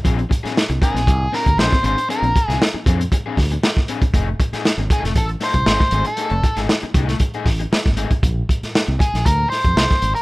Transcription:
<<
  \new Staff \with { instrumentName = "Lead electric guitar" } { \time 4/4 \key bes \major \tempo 4 = 117 r4. aes'4 bes'8 c''8 c''8 | bes'4 r2. | r4. gis'8 a'8 c''4~ c''16 a'16~ | a'8. r2. r16 |
r4. aes'8 bes'8 c''4~ c''16 bes'16 | }
  \new Staff \with { instrumentName = "Overdriven electric guitar" } { \time 4/4 \key bes \major <c' d' aes'>16 r8 <c' d' aes'>16 r8 <c' d' bes'>16 r8. <c' d' bes'>16 r16 <c' d' aes'>16 r16 <c' d' aes'>16 r16 | <c' d' aes'>16 r8 <c' d' aes'>16 r8 <c' d' aes'>16 r8 <c' d' aes'>16 r4 <c' d' aes'>16 r16 | <a ees' gis'>16 r8 <a ees' gis'>16 r8 <a ees' a'>8 r8 <a ees' a'>16 r16 <a ees' gis'>16 r16 <a ees' gis'>16 r16 | <a ees' gis'>16 r8 <a ees' gis'>16 r8 <a ees' gis'>8 r16 <a ees' gis'>16 r4 <a ees' gis'>16 r16 |
r1 | }
  \new Staff \with { instrumentName = "Fingered electric bass" } { \clef bass \time 4/4 \key bes \major bes,,8 r8. c,16 r16 bes,,16 c,8 r16 d,16 bes,,16 r16 aes,,16 r16 | r16 bes,,16 r16 c,16 r8 f,8 r8 d,8 r4 | f,,8 r8. gis,,16 r16 f,,16 a,,8 r16 c,16 gis,,16 r16 gis,,16 r16 | r16 f,,16 r16 gis,,16 r8 c,8 r8 a,,8 r16 gis,,8 r16 |
bes,,8 r8. c,16 r16 bes,,16 d,8 r16 f,16 c,16 r16 aes,,16 r16 | }
  \new DrumStaff \with { instrumentName = "Drums" } \drummode { \time 4/4 <hh bd>16 hh16 <hh bd>16 <hh sn>16 sn16 hh16 <hh bd>16 <hh sn>16 <hh bd>8 <hho sn>16 <hh bd>16 sn16 <hh bd sn>16 hh16 hh16 | hh16 hh16 <hh bd>16 <hh sn>16 sn8 <hh bd>16 hh16 <hh bd>8 <hho bd sn>16 hh16 sn16 <bd sn>16 hh16 <hh bd>16 | <hh bd>8 <hh bd>16 <hh sn>16 sn16 hh16 <hh bd>16 <hh sn>16 <hh bd>16 hh16 <hho sn>16 <hh bd>16 sn16 <bd sn>16 hh16 hh16 | hh16 hh16 <hh bd>16 <hh sn>16 sn16 hh16 <hh bd>16 <hh sn>16 <hh bd>16 hh16 <hho bd sn>16 hh16 sn16 <hh bd sn>16 hh16 <hh bd>16 |
<hh bd>8 <hh bd>16 <hh sn>16 sn8 <hh bd>16 <hh sn>16 <hh bd>8 <hho sn>16 <hh bd>16 sn16 <hh bd sn>16 hh16 hh16 | }
>>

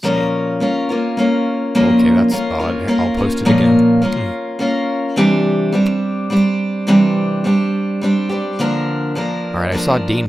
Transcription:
\new Staff \with { instrumentName = "Steel-string acoustic guitar" } { \time 3/4 \key bes \lydian \tempo 4 = 105 <bes, f bes des' f' bes'>4 <bes des' f' bes'>8 <bes des' f' bes'>8 <bes des' f' bes'>4 | <bes, f bes des' f' bes'>4 <bes des' f' bes'>8 <bes des' f' bes'>8 <bes des' f' bes'>8 <bes des' f' bes'>8 | <bes, f bes des' f' bes'>4 <bes des' f' bes'>4 <bes des' f' bes'>4 | <c e g c' d' g'>4 <g c' d' g'>4 <g c' d' g'>4 |
<c e g c' d' g'>4 <g c' d' g'>4 <g c' d' g'>8 <g c' d' g'>8 | <d f bes d' bes'>4 <f bes d' bes'>4 <f bes d' bes'>4 | }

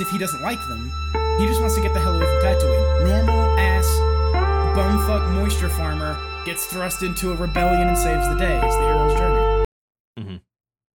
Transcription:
<<
  \new Staff \with { instrumentName = "Synth texture" } { \time 3/4 \key d \minor \tempo 4 = 56 e'''2.~ | e'''2.~ | e'''2. | }
  \new Staff \with { instrumentName = "Pedal steel guitar" } { \time 3/4 \key d \minor r4 a'4 c''4 | a'4 g'4. r8 | r4 f'4 a'8 a'8 | }
  \new Staff \with { instrumentName = "Sub bass" } { \clef bass \time 3/4 \key d \minor d,2.~ | d,2. | g,,2. | }
>>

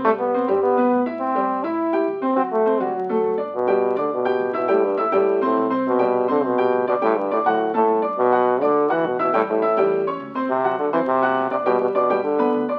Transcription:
<<
  \new Staff \with { instrumentName = "Grand piano" } { \time 4/4 \key g \major \tempo 4 = 207 <g g'>4 <c' c''>8 <g g'>4 <b b'>4 <e' e''>8~ | <e' e''>8 <g g'>4 <e' e''>4 <g' g''>4 <c' c''>8 | <fis fis'>4 <c' c''>8 <fis fis'>4 <a a'>4 <d' d''>8 | r8 <g g' g''>4 <d' d'' d'''>4 <g' g'' g'''>4 <e' e'' e'''>8 |
<g g' g''>4 <e' e'' e'''>8 <g g' g''>4 <c' c'' c'''>4 <c' c'' c'''>8~ | <c' c'' c'''>8 <g g' g''>4 <c' c'' c'''>4 <g' g'' g'''>4 <d' d'' d'''>8 | <g g' g''>4 <d' d'' d'''>8 <fis fis' fis''>4 <a a' a''>4 <d' d'' d'''>8~ | <d' d'' d'''>8 <fis fis' fis''>4 <d' d'' d'''>4 <fis' fis'' fis'''>4 <e' e'' e'''>8 |
<g g' g''>4 <e' e'' e'''>8 <g g' g''>4 <cis' cis'' cis'''>4 <c' c'' c'''>8~ | <c' c'' c'''>8 <fis fis' fis''>4 <c' c'' c'''>4 <fis' fis'' fis'''>4 <d' d'' d'''>8 | <g g' g''>4 <d' d'' d'''>8 <g g' g''>4 <b b' b''>4 <d' d'' d'''>8 | }
  \new Staff \with { instrumentName = "Trombone" } { \clef bass \time 4/4 \key g \major a8 b4 c'8 b4. r8 | c'4. e'4. r8 c'8 | c'8 a4 g8 fis4. r8 | b,4. d8 b,4. b,8 |
a,8 g,8 a,8 a,4 a,4 r8 | b,4. d8 b,4. b,8 | a,8 g,8 a,8 a,4 a,4 r8 | b,4. d4 e8 b,8 b,8 |
a,8 a,2 r4. | c4 d8 e8 c4. c8 | b,8 b,8 b,4 d4. r8 | }
  \new Staff \with { instrumentName = "Upright bass" } { \clef bass \time 4/4 \key g \major c,4. g,4. a,4~ | a,4. a,4. d,4~ | d,4. d,4. g,,4~ | g,,4. d,4. a,,4~ |
a,,4. a,4 d,8 c,4~ | c,4. c,4. d,4~ | d,4. d,4 a,,8 g,,4~ | g,,4. d,4. a,,4~ |
a,,4. e,4. d,4~ | d,4. fis,4. e,4~ | e,4. g,4 e,8 d,4 | }
>>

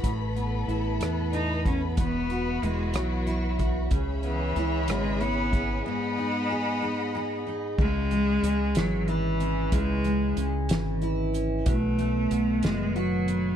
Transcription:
<<
  \new Staff \with { instrumentName = "String section" } { \time 6/8 \key cis \minor \tempo 4. = 62 << { <b' b''>2.~ | <b' b''>2. | <cis'' e'' b''>2. | <dis'' fis'' b''>2. |
r2. | r2. | r2. | } \\ { a'2. | fis'2. | gis'2.~ | gis'2. |
r2. | r2. | r2. | } >> }
  \new Staff \with { instrumentName = "Steel-string acoustic guitar" } { \time 6/8 \key cis \minor a,8 b8 e'8 b4 b8 | e,8 fis'8 e'8 fis'8 e'8 fis'8 | cis8 b8 e'8 b8 e'8 b8 | gis,8 dis'8 gis'8 dis'8 gis'8 dis'8 |
cis8 gis8 cis'8 e8 e'8 cis'8 | cis8 gis8 cis'8 e8 e'8 cis'8 | b,8 a8 b8 dis8 fis'8 b8 | }
  \new Staff \with { instrumentName = "Cello" } { \clef bass \time 6/8 \key cis \minor r2 dis'8 cis'8 | b4 gis8 fis4 r8 | r8 e4 gis8 b4 | b2~ b8 r8 |
gis4. fis8 e4 | gis4 r2 | a4. gis8 fis4 | }
  \new Staff \with { instrumentName = "Fingered electric bass" } { \clef bass \time 6/8 \key cis \minor a,,4 a,,8 e,4. | e,,4 e,,8 b,,4. | cis,4 cis,8 gis,,4. | r2. |
cis,4 cis,8 gis,,4. | cis,4 cis,8 gis,,4. | b,,4 b,,8 fis,,4. | }
  \new DrumStaff \with { instrumentName = "Drums" } \drummode { \time 6/8 <hh bd>8 hh8 hh8 <hh ss>8 hh8 <hh bd>8 | <hh bd>8 hh8 hh8 <hh ss>8 <hh ss>8 <hh bd>8 | <hh bd>8 hh8 hh8 <hh ss>8 hh8 <hh bd>8 | r4. r4. |
<cymc bd>8 hh8 hh8 <hh sn>8 hh8 hh8 | <hh bd>8 hh8 hh8 <hh sn>8 hh8 hh8 | <hh bd>8 hh8 hh8 <hh sn>8 hh8 hh8 | }
>>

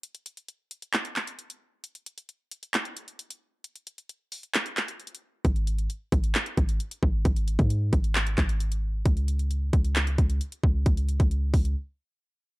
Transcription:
<<
  \new Staff \with { instrumentName = "808-style bass" } { \clef bass \time 4/4 \key cis \minor \tempo 4 = 133 r1 | r1 | r1 | gis,,4 r8 gis,,8 r8 gis,,8 r8 gis,,8 |
gis,,8. gis,8. gis,,4 gis,,4. | cis,4. cis,4 cis,8 r8 cis,8 | cis,8. cis,8. cis,8 r2 | }
  \new DrumStaff \with { instrumentName = "Drums" } \drummode { \time 4/4 hh16 hh16 hh16 hh16 hh8 hh16 hh16 <hc hh>16 hh16 <hc hh>16 hh16 hh16 hh8. | hh16 hh16 hh16 hh16 hh8 hh16 hh16 <hc hh>16 hh16 hh16 hh16 hh16 hh8. | hh16 hh16 hh16 hh16 hh8 hho16 hh16 <hc hh>16 hh16 <hc hh>16 hh16 \tuplet 3/2 { hh16 hh16 hh16 r16 r16 r16 } | <hh bd>16 hh16 hh16 hh16 hh8 <hh bd>16 hh16 <hc hh>16 hh16 <hh bd>16 hh16 hh16 hh16 bd8 |
<hh bd>16 hh16 hh16 <hh bd>16 hh8 <hh bd>16 hh16 <hc hh>16 hh16 <hc hh bd>16 hh16 hh16 hh8. | <hh bd>16 hh16 hh16 hh16 hh8 <hh bd>16 hh16 <hc hh>16 hh16 <hh bd>16 hh16 hh16 hh16 bd8 | <hh bd>16 hh16 hh16 <hh bd>16 hh8 <hho bd>16 hh16 r4 r4 | }
>>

